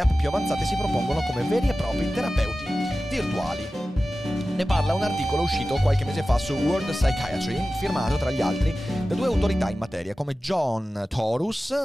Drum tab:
SD |--ooo-ooooo--oooo-|--ooo-ooooo--oooo-|---oo-ooooo--oooo-|-oo-ooo-o-oo-oo-oo|
BD |o-----------o-----|o-----------o-----|o-----------o-----|o-------o---o-----|

SD |------------------|
BD |o-----------------|